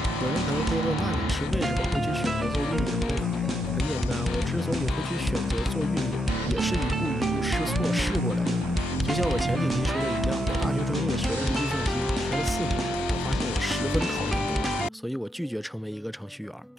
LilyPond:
<<
  \new Staff \with { instrumentName = "Lead electric guitar" } { \time 4/4 \key f \major \tempo 4 = 193 r1 | r4 <f' f''>4 <f' f''>4 <e' e''>8 <d' d''>8~ | <d' d''>8 <bes bes'>4. r2 | r1 |
r1 | r4 <a' a''>4 <a' a''>4 <g' g''>4 | <f' f''>8 <d' d''>4. r2 | r4 <f' f''>4 <f' f''>8 <d' d''>4 <e' e''>8~ |
<e' e''>2. r4 | <c' c''>4 <a' a''>8 <a' a''>8 <g' g''>4. <f' f''>8~ | <f' f''>2~ <f' f''>8 r4. | <d' d''>4 <a' a''>4 <g' g''>4 <g' g''>8 <f' f''>8 | }
  \new Staff \with { instrumentName = "Distorted electric guitar" } { \clef bass \time 4/4 \key f \major <d, a, d>4 <d, a, d>8 <d, a, d>8 <d, a, d>4 <d, a, d>8 <d, a, d>8 | r1 | r1 | r1 |
r1 | <d, a, d>8 <d, a,>8 <d, a,>8 <d, a, d>8 <d, a,>8 <d, a,>8 <d, a,>8 <d, a,>8 | <bes, f bes>8 <bes, f>8 <bes, f>8 <bes, f bes>8 <bes, f>8 <bes, f>8 <bes, f>8 <bes, f>8 | <f, c f>8 <f, c>8 <f, c>8 <f, c f>8 <f, c>8 <f, c>8 <f, c>8 <c g c'>8 |
<c g c'>8 <c g>8 <c g>8 <c g c'>8 <c g>8 <c g>8 <c g>8 <c g>8 | r1 | r1 | r1 | }
  \new Staff \with { instrumentName = "Overdriven electric guitar" } { \clef bass \time 4/4 \key f \major <d, a, d>4 <d, a, d>8 <d, a, d>8 <d, a, d>4 <d, a, d>8 <d, a, d>8 | <d, a, d>8 <d, a,>8 <d, a,>8 <d, a, d>8 <d, a,>8 <d, a,>8 <d, a,>8 <d, a,>8 | <bes, f bes>8 <bes, f>8 <bes, f>8 <bes, f bes>8 <bes, f>8 <bes, f>8 <bes, f>8 <bes, f>8 | <f, c f>8 <f, c>8 <f, c>8 <f, c f>8 <f, c>8 <f, c>8 <f, c>8 <c g c'>8 |
<c g c'>8 <c g>8 <c g>8 <c g c'>8 <c g>8 <c g>8 <c g>8 <c g>8 | <d, a, d>8 <d, a,>8 <d, a,>8 <d, a, d>8 <d, a,>8 <d, a,>8 <d, a,>8 <d, a,>8 | <bes, f bes>8 <bes, f>8 <bes, f>8 <bes, f bes>8 <bes, f>8 <bes, f>8 <bes, f>8 <bes, f>8 | <f, c f>8 <f, c>8 <f, c>8 <f, c f>8 <f, c>8 <f, c>8 <f, c>8 <c g c'>8 |
<c g c'>8 <c g>8 <c g>8 <c g c'>8 <c g>8 <c g>8 <c g>8 <c g>8 | <f, c f>4 <f, c f>8 <f, c f>8 <f, c f>4 <f, c f>8 <f, c f>8 | <f, c f>4 <f, c f>8 <f, c f>8 <f, c f>4 <f, c f>8 <g, d g>8 | <g, d g>4 <g, d g>8 <g, d g>8 <g, d g>4 <g, d g>8 <g, d g>8 | }
  \new Staff \with { instrumentName = "Picked electric bass" } { \clef bass \time 4/4 \key f \major a,,4 d,,8 d,,8 d,,8 d,,8 d,,8 c,8 | d,,4 d,,8 d,,8 d,,8 d,8 d,,4 | bes,,8 bes,,8 bes,,8 bes,,8 bes,,8 bes,,8 bes,,8 g,,8 | f,,4 f,,8 f,,8 f,,8 f,8 d,,8 c,8 |
c,8 c,8 c,8 c,8 c,8 c,8 c,8 c,8 | d,,4 d,,8 d,,8 d,,8 d,8 d,,4 | bes,,8 bes,,8 bes,,8 bes,,8 bes,,8 bes,,8 bes,,8 e,,8 | f,,4 f,,8 f,,8 f,,8 f,8 f,,8 c,8 |
c,8 c,8 c,8 c,8 c,8 c,8 c,8 e,,8 | f,,8 f,,8 c,8 f,,8 f,,8 c,8 f,,8 f,,8 | f,,8 f,,8 c,8 f,,8 f,,8 c,8 fis,,8 g,,8 | g,,8 g,,8 d,8 g,,8 g,,8 d,8 g,,8 g,,8 | }
  \new DrumStaff \with { instrumentName = "Drums" } \drummode { \time 4/4 <cymc bd>8 cymc8 <cymc sn>8 cymc8 <bd sn>8 tommh8 toml8 tomfh8 | <hho bd>8. bd16 <hho sn>8 bd16 bd16 <hho bd>4 <hho sn>4 | <hho bd>8. bd16 <hho sn>8 bd16 bd16 <hho bd>4 <hho sn>4 | <cymc bd>8. bd16 <hho sn>8 bd16 bd16 <hho bd>4 <hho sn>8 bd8 |
hho8. bd16 <hho sn>8 bd16 bd16 <hho bd>4 <hho sn>4 | <cymc bd>8. bd16 <hho sn>8 bd16 bd16 <hho bd>4 <hho sn>4 | <hho bd>8. bd16 <hho sn>8 bd16 bd16 <hho bd>4 <hho sn>4 | <cymc bd>8. bd16 <hho sn>8 bd16 bd16 <hho bd>4 <hho sn>8 bd8 |
hho8. bd16 <hho sn>8 bd16 bd16 <hho bd>4 sn8 sn8 | <cymc bd>8 cymc16 bd16 <cymc sn>8 cymc8 <cymc bd>8 cymc16 bd16 <cymc sn>8 cymc8 | <cymc bd>8 cymc16 bd16 <cymc sn>8 cymc8 <cymc bd>8 cymc16 bd16 <cymc sn>8 <cymc bd>8 | cymc8 cymc16 bd16 <cymc sn>8 cymc8 <cymc bd>8 cymc16 bd16 <cymc sn>8 cymc8 | }
>>